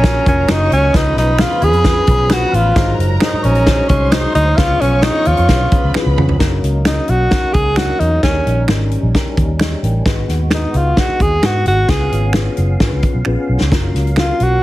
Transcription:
Already playing: A#1 F#3 A#3 C#4 A#4 F5 A#5 C#6
0.04 C#4 F4 F#4 A#4, kick, snare, closed hi-hat
0.26 F1 C#4 F4 F#4 A#4 C#6, kick, closed hi-hat
0.48 F#1 C#4 D#4 F4 F#4 A#4 C#5 C#6 D#6, finger snap, snare, closed hi-hat
0.70 C#2 C#4 C#6, closed hi-hat
0.93 C#3 F3 B3 C#4 D#4 F4 G#4 B4 B5 D#6, kick, snare, closed hi-hat
1.16 B1 D#4 D#6, snare, closed hi-hat
1.39 C#4 F4 G#4 B4 F6, finger snap, snare, closed hi-hat
1.62 D#2 G#4 G#6, closed hi-hat
1.73 F2, closed hi-hat
1.84 C#4 F4 G#4 B4, kick, snare, closed hi-hat
2.07 B1 C#4 F4 G#4 B4, kick, closed hi-hat
2.30 C#4 F4 F#4 G#4 A#4 F#6, finger snap, snare, closed hi-hat
2.36 B4
2.52 A1 F4 F6, closed hi-hat
2.75 G#2 F#3 G#3 D#4 F#4 G#4 A#4 C5 A#5, kick, snare, closed hi-hat
2.98 F#1, closed hi-hat
3.21 D#4 F#4 G#4 C5 D#6, finger snap, snare, closed hi-hat
3.33 muted fingered electric bass stroke
3.43 A#1 C#4 C#6, closed hi-hat
3.55 closed hi-hat
3.66 D#4 F#4 G#4 C5, kick, snare, closed hi-hat
3.88 C2 C#4 D#4 F#4 G#4 C5 C6 C#6, kick, closed hi-hat
4.11 D#4 F#4 G#4 C5 D#6, finger snap, snare, closed hi-hat
4.32 D2 D#4 D#6, closed hi-hat
4.55 C#2 C#3 F3 B3 C#4 F4 G#4 B4 C#5 C#6 F6, kick, snare, closed hi-hat
4.79 B1 C#4 C#6, closed hi-hat
5.02 C#4 D#4 F4 G#4 C#5 D#6, finger snap, snare, closed hi-hat
5.25 D#2 F4 F6, closed hi-hat
5.37 F2, closed hi-hat
5.49 B1 C#4 F4 G#4 B4, kick, snare, closed hi-hat
5.71 C#4 F4 G#4 B4 B5, muted fingered electric bass stroke, kick, closed hi-hat
5.84 C#2
5.94 C#4 E4 G#4 B4, finger snap, muted fingered electric bass stroke, snare
6.00 F4
6.06 C#2
6.18 C#3, mid tom
6.29 floor tom
6.39 F#1 F#3 A#3 C#4 D#4 F#4 A#4, kick, snare, closed hi-hat
6.63 C#2, closed hi-hat
6.85 C#4 D#4 F#4 G#4, finger snap, snare, closed hi-hat
6.91 A#4
7.08 B1 F#4, closed hi-hat
7.31 C#4 D#4 F#4 A#4, kick, snare, closed hi-hat
7.44 muted fingered electric bass stroke
7.53 C#2 G#4, kick, closed hi-hat
7.76 C#4 D#4 F#4 A#4, finger snap, snare, closed hi-hat
8.00 E2 D#4, closed hi-hat
8.23 D#2 D#3 G3 C#4 D#4 G4 G#4, kick, snare, closed hi-hat
8.29 A#4
8.46 A#1, closed hi-hat
8.68 G#1 C#4 D#4 G4 A#4, finger snap, snare, closed hi-hat
8.91 closed hi-hat
9.03 A#1
9.14 C#4 D#4 G4 A#4, kick, snare, closed hi-hat
9.26 muted fingered electric bass stroke
9.37 D#2, kick, closed hi-hat
9.59 G4 D#5, finger snap, snare, closed hi-hat
9.83 A1 A#4 G5, closed hi-hat
10.05 G#1 G#2 G#3 B3 D#4 F#4 G#4 B4, kick, snare, closed hi-hat
10.28 D#2, snare, closed hi-hat
10.51 D#4 F#4 G#4 B4, finger snap, snare, closed hi-hat
10.74 C#2 F4, closed hi-hat
10.97 D#4 F#4 G#4 B4, kick, snare, closed hi-hat
11.09 muted fingered electric bass stroke
11.20 D#2 G#4, kick, closed hi-hat
11.42 G#2 D#4 F#4 G#4 B4, finger snap, snare, closed hi-hat
11.65 G#1 F#4, closed hi-hat
11.88 C#2 C#3 C#4 F4 G#4 B4 F5, kick, snare, closed hi-hat
12.11 G#1, closed hi-hat
12.33 C#4 F4 G#4 B4, finger snap, snare, closed hi-hat
12.57 F#1, closed hi-hat
12.80 C#4 F4 G#4 A#4, kick, snare, closed hi-hat
12.87 B4
12.92 C#2
13.03 kick, closed hi-hat
13.14 B1
13.25 A#1 C#4 F4 G#4 B4, finger snap
13.49 B1
13.61 C#2, snare
13.71 F#3 A#3 C#4 F4 F#4 A#4, kick, snare, closed hi-hat
13.95 C#2, snare, closed hi-hat
14.07 closed hi-hat
14.16 C#4 F4 F#4 A4, finger snap, snare, closed hi-hat
14.23 A#4
14.40 B1 F#4, closed hi-hat

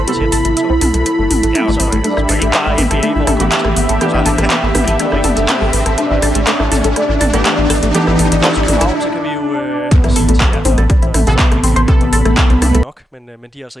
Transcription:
Already playing: E4 A4 B5, riser
0.08 C3 G3 B3 A4, closed hi-hat
0.20 A1
0.32 A1 A4, open hi-hat
0.45 A1 A3, closed hi-hat
0.57 E4, closed hi-hat
0.70 C2 C4
0.81 C2 A4, open hi-hat, mid tom
0.94 C2 A3, closed hi-hat
1.06 closed hi-hat
1.19 G1 A3
1.31 A1, open hi-hat, mid tom
1.43 A1 A3, closed hi-hat
1.55 E4, closed hi-hat, mid tom
1.68 A1 A3
1.80 A1 C4, open hi-hat
1.92 A1 A3, closed hi-hat
2.04 A3 D4 G4 E5, closed hi-hat
2.17 A1 E4, cross-stick
2.29 A1 A4, open hi-hat
2.42 A1 A3, closed hi-hat
2.54 cross-stick, clap, closed hi-hat
2.66 A1 A3
2.78 A1 B3, open hi-hat, mid tom
2.91 A1 A4, cross-stick, closed hi-hat
3.03 A3 D4, closed hi-hat
3.15 A1 E4
3.27 A1 A4, cross-stick, open hi-hat, mid tom
3.40 A1 E3 A3 B3 G4, closed hi-hat
3.52 clap, closed hi-hat
3.65 A1 A3, cross-stick
3.76 A1 B3, open hi-hat
3.89 A1 A4, closed hi-hat
4.01 E3 A3 B3 D4 G4, cross-stick, closed hi-hat
4.14 A1 E4
4.26 A1 A4, open hi-hat
4.38 A1 A3, cross-stick, closed hi-hat
4.50 clap, closed hi-hat
4.63 A1 A3
4.75 A1 B3, cross-stick, open hi-hat, mid tom
4.88 A1 A4, closed hi-hat
4.99 A3 D4, closed hi-hat
5.12 G1 E4, cross-stick
5.24 G1 A4, open hi-hat, mid tom
5.37 G1 A3, closed hi-hat
5.49 cross-stick, clap, closed hi-hat, mid tom
5.61 A1 A3
5.73 A1 B3, open hi-hat
5.86 A1 A4, cross-stick, closed hi-hat
5.98 A3 D4, closed hi-hat
6.10 A1 E4
6.22 A1 A4, cross-stick, open hi-hat
6.35 A1 A3, closed hi-hat
6.47 A3 D4, clap, closed hi-hat
6.60 A1 E4, cross-stick
6.71 A1 A4, open hi-hat, mid tom
6.84 A1 A3, closed hi-hat
6.96 A3 D4, cross-stick, closed hi-hat
7.09 A1 E4
7.21 A1 A4, open hi-hat, mid tom
7.33 A1 E3 A3 B3 G4, cross-stick, closed hi-hat
7.45 A3 D4, clap, closed hi-hat
7.58 A1 E4
7.70 A1 A4, cross-stick, open hi-hat
7.83 A1 A3, closed hi-hat
7.94 E3 A3 B3 D4 G4, closed hi-hat
8.07 A1 E4, cross-stick
8.19 A1 A3 D4, open hi-hat
8.32 A1 E4, closed hi-hat
8.44 A3 D4, cross-stick, clap, closed hi-hat
8.56 A1 E4
8.68 A1 A3 D4, open hi-hat, mid tom
8.81 A1 E4, cross-stick, closed hi-hat
8.93 D4
9.18 D4
9.42 D4
9.67 D4
9.91 A3 B3 A4 B5, kick, closed hi-hat, impact
10.04 A1 E4, cross-stick, closed hi-hat
10.16 A1 A4, open hi-hat
10.29 A1 A3, closed hi-hat
10.40 kick, cross-stick, clap, closed hi-hat
10.53 A1 A3, closed hi-hat
10.65 A1 C4, open hi-hat, mid tom
10.78 A1 A4, cross-stick, closed hi-hat
10.90 G3, kick, closed hi-hat
11.02 A1 E4, closed hi-hat
11.14 A1 A3, cross-stick, open hi-hat, mid tom
11.27 A1 C3 A3 B3 A4, closed hi-hat
11.39 B3 E4, kick, clap, closed hi-hat
11.51 A1 A3, cross-stick, closed hi-hat
11.63 A1 C4, open hi-hat
11.76 A1 C5, closed hi-hat
11.88 C3 G3 B3 A4, kick, cross-stick, closed hi-hat
12.01 A1, closed hi-hat
12.12 A1 A4, open hi-hat
12.25 A1 A3, cross-stick, closed hi-hat
12.37 E4, kick, clap, closed hi-hat
12.50 C2 C4, closed hi-hat
12.62 C2 A4, cross-stick, open hi-hat, mid tom
12.74 C2 A3, closed hi-hat

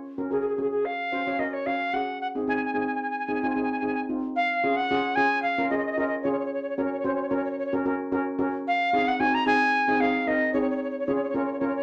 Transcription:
0.18 C#4 F#4 A#4
0.31 C#4 F#4 G#4 A#4
0.40 G#4
0.48 G#4
0.55 C#4 F#4 G#4
0.61 G#4
0.71 G#4
0.85 F5
1.12 C#4 F#4 C5
1.27 C#4 F#4 C#5
1.39 C#4 F#4 A#4 D#5
1.53 C#5
1.66 C#4 F#4 C#5 F5
1.93 C#4 F#4 G#4 F#5
2.21 F#5
2.35 C4 D#4 G#4
2.47 C4 D#4 G#4 G#5
2.56 G#5
2.65 G#5
2.73 C4 D#4 G#4 G#5
2.80 G#5
2.86 G#5
2.95 G#5
3.02 G#5
3.10 G#5
3.19 G#5
3.26 C4 D#4 G#4 G#5
3.34 G#5
3.42 C4 D#4 F4 G#5
3.50 G#5
3.55 C4 D#4 G#4 G#5
3.63 G#5
3.72 G#5
3.79 C4 D#4 G#4 G#5
3.86 G#5
3.94 G#5
4.09 C4 D#4 F4
4.36 F5
4.64 C#4 F4 G#4
4.76 F#5
4.91 C#4 F4 G#4
5.15 C#4 F4 G#4 G#5
5.42 F5
5.58 C#4 F4 A#4
5.70 C#4 F4 G#4 D#5
5.77 D#5
5.86 D#5
5.92 D#5
5.97 C#4 F4 A#4 D#5
6.07 D#5
6.22 C#4 F4 G#4 C#5
6.32 C#5
6.39 C#5
6.45 C#5
6.54 C#5
6.63 C#5
6.69 C#5
6.77 C#4 F#4 A#4 C#5
6.84 C#5
6.93 C#5
6.99 C#5
7.04 C#4 F#4 C5 C#5
7.15 C#5
7.22 C#5
7.29 C#4 F#4 A#4 C#5
7.36 C#5
7.45 C#5
7.51 C#5
7.59 C#5
7.66 C#5
7.73 C#4 F#4 A#4
7.85 C#4 F#4 A#4
8.12 C#4 F#4 A#4
8.39 C#4 F#4 A#4
8.67 F5
8.93 C4 D#4 G#4
9.08 F#5
9.19 C4 D#4 F#4 G#5
9.34 A#5
9.46 C4 D#4 G#4 G#5
9.88 C4 D#4 G#4
10.00 C4 D#4 G#4 F5
10.27 C4 D#4 A#4 D#5
10.53 C4 D#4 G#4 C#5
10.61 C#5
10.70 C#5
10.76 C#5
10.83 C#5
10.91 C#5
10.99 C#5
11.07 C#4 F4 G#4 C#5
11.16 C#5
11.24 C#5
11.29 C#5
11.34 C#4 F4 A#4 C#5
11.45 C#5
11.53 C#5
11.59 C#4 F4 A#4 C#5
11.68 C#5
11.76 C#5

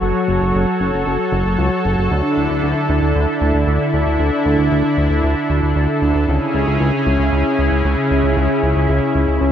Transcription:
Already playing: F#3 F#4 A4 C#5
0.02 F#1
0.28 F#1
0.41 F#1
0.55 F#1
0.80 F#1
0.93 F#1
1.06 F#1
1.32 F#1
1.45 F#1
1.59 C#2
1.85 F#1
1.98 F#1
2.11 D2 D3 D4 E4
2.37 D2
2.50 D2
2.63 D2
2.89 D2
3.02 D2
3.15 D2
3.41 D2
3.55 D2
3.67 D2
3.94 D2
4.07 D2
4.20 D2
4.46 D2
4.59 D2
4.72 D2
4.98 D2
5.10 D2
5.24 D2
5.50 D2
5.63 D2
5.76 D2
6.02 D2
6.15 D2
6.28 C#2 C#3 C#4 E4 G#4
6.54 C#2
6.67 C#2
6.80 C#2
7.07 C#2
7.20 C#2
7.33 C#2
7.59 C#2
7.72 C#2
7.85 C#2
8.11 C#2
8.24 C#2
8.37 C#2
8.63 C#2
8.76 C#2
8.89 C#2
9.15 C#2
9.28 C#2
9.41 C#2

